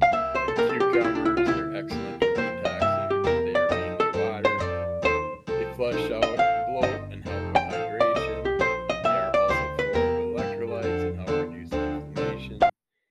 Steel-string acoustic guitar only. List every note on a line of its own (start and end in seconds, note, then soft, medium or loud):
0.11 0.35 C3 medium
0.11 0.35 G3 medium
0.11 0.35 A#3 medium
0.11 0.35 E4 medium
0.11 0.35 G4 medium
0.56 0.68 C3 medium
0.56 0.68 G3 medium
0.56 0.68 A#3 medium
0.56 0.69 E4 medium
0.56 0.69 G4 medium
1.00 1.24 C3 medium
1.00 1.24 G3 medium
1.00 1.24 A#3 medium
1.00 1.24 E4 medium
1.00 1.24 G4 medium
1.45 1.58 C3 medium
1.45 1.58 G3 medium
1.45 1.58 A#3 medium
1.45 1.58 E4 medium
1.45 1.58 G4 medium
1.90 2.13 C3 medium
1.90 2.13 G3 medium
1.90 2.13 A#3 medium
1.90 2.14 E4 medium
1.90 2.14 G4 medium
2.35 2.47 C3 medium
2.35 2.47 G3 medium
2.35 2.47 A#3 medium
2.35 2.48 E4 medium
2.35 2.47 G4 medium
2.79 3.03 C3 medium
2.79 3.03 G3 medium
2.79 3.03 A#3 medium
2.79 3.03 E4 medium
2.79 3.03 G4 medium
3.24 3.36 C3 medium
3.24 3.36 G3 medium
3.24 3.37 A#3 medium
3.24 3.37 E4 medium
3.24 3.37 G4 medium
3.69 3.92 F3 medium
3.69 3.92 C4 medium
3.69 3.92 D#4 medium
3.69 3.92 A4 medium
4.13 4.25 F3 medium
4.13 4.26 C4 medium
4.13 4.26 D#4 medium
4.13 4.26 A4 medium
4.58 4.81 F3 medium
4.58 4.81 C4 medium
4.58 4.81 D#4 medium
4.58 4.81 A4 medium
5.02 5.15 F3 medium
5.02 5.15 C4 medium
5.02 5.15 D#4 medium
5.02 5.15 A4 medium
5.47 5.70 F3 medium
5.47 5.70 C4 medium
5.47 5.70 D#4 medium
5.47 5.71 A4 medium
5.92 6.04 F3 medium
5.92 6.04 C4 medium
5.92 6.04 D#4 medium
5.92 6.05 A4 medium
6.36 6.59 F3 medium
6.36 6.60 C4 medium
6.36 6.60 D#4 medium
6.36 6.60 A4 medium
6.81 6.93 F3 medium
6.81 6.94 C4 medium
6.81 6.94 D#4 medium
6.81 6.94 A4 medium
7.26 7.49 F3 medium
7.26 7.49 C4 medium
7.26 7.49 D#4 medium
7.26 7.49 A4 medium
7.70 7.82 F3 medium
7.70 7.82 C4 medium
7.70 7.83 D#4 medium
7.70 7.83 A4 medium
8.14 8.38 F3 medium
8.14 8.38 C4 medium
8.14 8.38 D#4 medium
8.14 8.38 A4 medium
8.59 8.71 F3 medium
8.59 8.72 C4 medium
8.59 8.72 D#4 medium
8.59 8.72 A4 medium
9.04 9.27 C3 medium
9.04 9.27 G3 medium
9.04 9.27 A#3 medium
9.04 9.27 E4 medium
9.04 9.27 G4 medium
9.48 9.61 C3 medium
9.48 9.61 G3 medium
9.48 9.61 A#3 medium
9.48 9.61 E4 medium
9.48 9.61 G4 medium
9.93 10.16 C3 medium
9.93 10.16 G3 medium
9.93 10.16 A#3 medium
9.93 10.16 E4 medium
9.93 10.16 G4 medium
10.38 10.50 C3 medium
10.38 10.50 G3 medium
10.38 10.50 A#3 medium
10.38 10.50 E4 medium
10.38 10.50 G4 medium
10.82 11.05 D3 medium
10.82 11.05 F3 medium
10.82 11.06 C4 medium
10.82 11.06 D4 medium
10.82 11.06 A4 medium
11.27 11.39 D3 medium
11.27 11.39 F3 medium
11.27 11.39 C4 medium
11.27 11.40 D4 medium
11.27 11.40 A4 medium
11.72 11.95 D3 medium
11.72 11.95 F3 medium
11.72 11.95 C4 medium
11.72 11.95 D4 medium
11.72 11.95 A4 medium
12.16 12.28 D3 medium
12.16 12.28 F3 medium
12.16 12.29 C4 medium
12.16 12.29 D4 medium
12.16 12.29 A4 medium
12.61 12.70 D3 medium
12.61 12.70 F3 medium
12.61 12.70 B3 medium
12.61 12.70 D4 medium
12.61 12.70 G4 medium